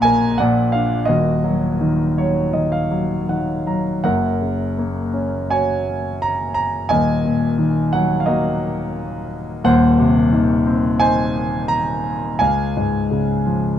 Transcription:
grand piano
Already playing: A#1 A#2 F#5 A#5
0.02 A#4 G#5
0.38 A#1 A#2 D5 F#5
0.72 D4 F5
1.05 D#1 D#2 F#4 D#5
1.44 F#3
1.81 D#3
2.18 F#3 C#5
2.53 D#3 D#5
2.72 F5
2.91 F#3
3.29 D#3 F#5
3.67 F#3 A#5
4.04 F#1 F#2 A#4 F#5
4.42 C#3
4.78 A#3
5.14 C#4
5.50 F#4 C#5 G#5
6.22 A#5
6.54 A#5
6.89 D#1 D#2 D#5 G#5
7.25 A#2
7.59 D#3
7.93 F#3 F#5
8.20 F5
8.26 A#3 F#4 D#5
9.64 D#1 D#2 C5 F#5
9.99 C3
10.33 D#3
10.67 C4
11.00 D#4 C5 G#5
11.68 A#5
12.39 C#2 F5 G#5
12.77 G#2
13.11 C#3
13.46 F3

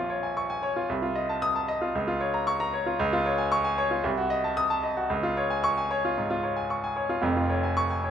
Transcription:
grand piano
Already playing: A#1 A#2 F3 F4 C#5 G#5 C#6
0.10 C#5
0.23 G#5
0.37 C#6
0.50 G#5
0.63 C#5
0.76 F4
0.89 C2
1.02 F4
1.16 D#5
1.29 A5
1.42 D#6
1.56 A5
1.68 D#5
1.81 F4
1.95 C#2
2.08 F4
2.21 C#5
2.34 A#5
2.47 C#6
2.60 A#5
2.74 C#5
2.86 F4
2.99 C#2
3.13 F4
3.26 C#5
3.38 G#5
3.52 C#6
3.64 G#5
3.78 C#5
3.91 F4
4.04 C2
4.18 F#4
4.30 D#5
4.44 A5
4.57 D#6
4.70 A5
4.83 D#5
4.97 F#4
5.10 C#2
5.23 F4
5.37 C#5
5.50 G#5
5.64 C#6
5.78 G#5
5.91 C#5
6.05 F4
6.18 G#2
6.30 F4
6.43 C#5
6.56 G#5
6.70 C#6
6.84 G#5
6.96 C#5
7.09 F4
7.22 F1 F2
7.37 F4
7.49 C#5
7.63 G#5
7.77 C#6
7.90 G#5
8.04 C#5

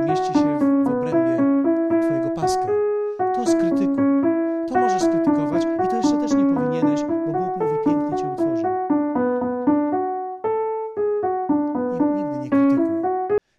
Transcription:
grand piano
0.08 F#4
0.35 D4
0.60 C#4
0.86 B3
1.12 E4
1.38 C#4
1.64 E4
1.90 E4
2.42 F#4
2.68 G#4
3.19 F#4
3.46 E4
3.71 C#4
3.98 C#4
4.23 E4
4.75 F#4
5.01 E4
5.27 D4
5.53 E4
5.79 F#4
6.04 D4
6.30 C#4
6.56 B3
6.82 D4
7.08 E4
7.34 F#4
7.60 A4
7.86 D4
8.12 F#4
8.38 E4
8.64 F#4
8.90 D4
9.15 B3
9.41 B3
9.67 D4
9.92 F#4
10.44 A4
10.97 G#4
11.23 F#4
11.49 D4
11.75 B3
12.00 D4
12.52 C#4
12.77 E4
13.03 F#4
13.30 G#4

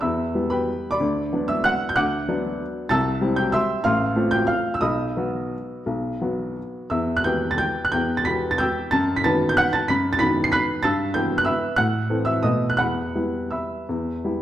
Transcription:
upright piano
0.01 E2 E5 B5 E6
0.35 E3 G3 B3
0.50 B4 G5 B5
0.91 D5 B5 D6
1.00 D2
1.33 F#3 B3 D4
1.48 E5 E6
1.64 F#5 F#6
1.89 G6
1.96 D2 F#5 D6 F#6
2.28 F#3 B3 D4
2.89 C2 A5 E6 A6
3.21 G3 C4 E4
3.36 G5 G6
3.52 E5 C6 E6
3.84 A1 F5 C6 F6
4.16 A3 C4 F4
4.31 G5 G6
4.47 F5 F6
4.74 E6
4.81 B1 D#5 B5 D#6
5.17 F#3 B3 F#4
5.86 B1
6.21 F#3 B3 F#4
6.90 E2 E5 E6
7.17 F#6
7.24 E3 B3 G4 G5 G6
7.51 A6
7.58 G5 G6
7.85 F#6
7.92 E2 G5 G6
8.17 A6
8.25 E3 B3 G4 B5 B6
8.51 A6
8.58 G5 E6 G6
8.91 F#2 A5 A6
9.16 B6
9.24 D#3 B3 B4 A5 A6
9.49 G6
9.57 F#5 F#6
9.73 A5 A6
9.88 F#2 B5 B6
10.13 A6
10.19 D#3 B3 B4 B5 B6
10.44 C7
10.52 B5 F#6 B6
10.83 G2 A5 E6 A6
11.14 E3 B3 B4 G5 G6
11.38 F#6
11.45 E5 B5 E6
11.76 A2 F#5 F#6
12.10 E3 C4 A4
12.25 E5 E6
12.43 B2 A3 B3 F#4 D#5 D#6
12.70 F#6
12.77 E2 F#5 B5 F#6
13.15 G3 B3 E4
13.51 E5 B5 E6
13.89 E2
14.24 G3 B3 E4

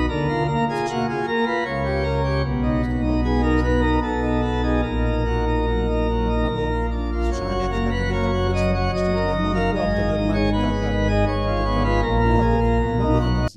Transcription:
pipe organ
0.09 D2 D3 A#4
0.28 F4
0.47 A#3 A#4
0.69 F4 G#4
0.89 A#3 F#4
1.08 F4 G#4
1.27 A#3 A#4
1.46 F4 B4
1.65 C#2 C#3 C#5
1.85 G4
2.04 A#4
2.24 G4
2.43 B1 B2
2.63 D#4
2.83 B3
3.02 D#4
3.24 B3 G#4
3.43 D#4 A#4
3.64 B3 B4
3.81 D#4 A#4
4.02 B1 B2 A4
4.22 D#4
4.41 B3
4.62 D#4 G#4
4.82 A#1 A#2 A#4
5.04 D#4
5.25 F#4
5.47 D#4
5.68 F#3
5.88 D#4
6.10 F#3
6.29 D#4
6.48 A#1 A#2
6.71 F4
6.91 D4
7.12 F4
7.31 F#1 F#2 C#5
7.51 F#4
7.71 A#3 A#4
7.91 F#4 B4
8.12 A#3 C#5
8.33 F#4
8.54 F#3 D#5
8.74 F#4 C#5
8.93 F#1 F#2 D#5
9.14 A#4
9.34 D#4
9.54 A#4 F5
9.74 G#1 G#2 D#5
9.94 G#4
10.14 D#4
10.34 G#4 C#5
10.53 B3 B4
10.71 G#4
10.91 D#3
11.08 G#4 D#5
11.27 G#1 G#2 C#5
11.47 F4
11.65 B3
11.83 F4 B4
12.02 A#1 A#2 A#4
12.21 F4
12.41 G#4
12.60 F4
12.80 B1 B2
13.00 D#4
13.21 F#3 F#4
13.42 D#4

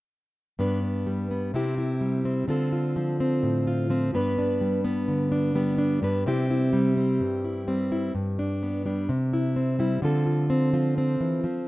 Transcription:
steel-string acoustic guitar
0.59 G2 B3 D4 B4
0.84 D4
1.07 G3
1.31 B3
1.54 C3 C4 E4 G4
1.78 E4
2.01 G3
2.25 C4
2.48 D3 C4 F4 A4
2.72 F4
2.96 F3
3.20 C4
3.43 A2
3.67 F4
3.90 F3 C4
4.14 G2 B3 D4 B4
4.38 D4
4.61 G3
4.85 B3
5.08 D3
5.32 D4
5.55 G3 B3
5.78 D4
6.02 G2 B3 D4 B4
6.26 C3 C4 E4 G4
6.50 E4
6.73 G3
6.97 C4
7.20 G2
7.44 E4
7.67 G3 C4
7.92 E4
8.15 G2
8.39 D4
8.63 B3
8.85 G3 D4
9.09 C3
9.33 E4
9.56 C4
9.79 G3 E4
10.02 D3 F3 C4 F4 A4
10.26 F4
10.50 C4
10.73 F3 F4
10.98 C4
11.21 E3
11.44 F3

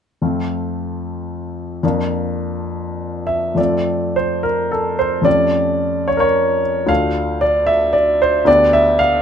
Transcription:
grand piano
0.22 F2 A3 C4 F4
1.83 F2 A#3 D4 F4
3.27 E5
3.55 F2 A3 C4 F4 D5
4.16 C5
4.43 A#4
4.71 A4
4.99 C5
5.22 F2 A3 C#4 G4 D5
6.08 C#5
6.17 A#4 C#5
6.86 D2 A3 D4 F4 F5
7.41 D5
7.67 E5
7.93 D5
8.22 C5
8.45 D2 B3 D4 G4 D5
8.73 E5
8.99 F5

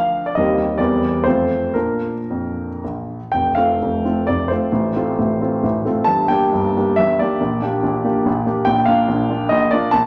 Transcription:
grand piano
Already playing: F3 D4 A#4 F5
0.26 D5
0.35 D#2 G3 C4 A#4 D#5
0.78 E2 G3 C4 A#4 D5
1.24 F2 A3 C4 F4 C5
1.74 A#2 D4 F4 A#4
2.30 F2
2.84 A#1
3.32 F1 F2 G5
3.55 A3 C4 F4 F5
3.82 F1 F2
4.05 A3 C4 F4
4.27 F1 F2 D5
4.48 A3 C4 F4 C5
4.72 A1 A2
4.96 A3 C4 F4
5.19 A1 A2
5.41 A3 C4 F4
5.63 A1 A2
5.85 A3 C4 F4
6.04 G1 G2 A5
6.28 A#3 D4 G4 G5
6.53 G1 G2
6.77 A#3 D4 G4
6.96 G1 G2 E5
7.19 A#3 D4 G4 D5
7.41 A#1 A#2
7.62 A#3 D4 G4
7.83 A#1 A#2
8.04 A#3 D4 G4
8.26 A#1 A#2
8.46 A#3 D4 G4
8.65 A#1 A#2 G5
8.86 A#3 D4 F4 F5
9.08 A#1 A#2
9.30 A#3 D4 F4
9.49 A#1 A#2 D#5
9.71 A#3 D4 F4 D5
9.91 A#1 A#2 A5

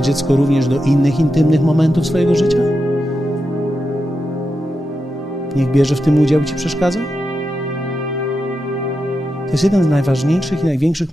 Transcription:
ambient pad
Already playing: C3 F3 A#3 D#4 G4
1.61 G#4
4.28 G4
6.84 C3

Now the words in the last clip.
dziecko również do innych intymnych momentów swojego życia? Niech bierze w tym udział i ci przeszkadza? To jest jeden z najważniejszych i największych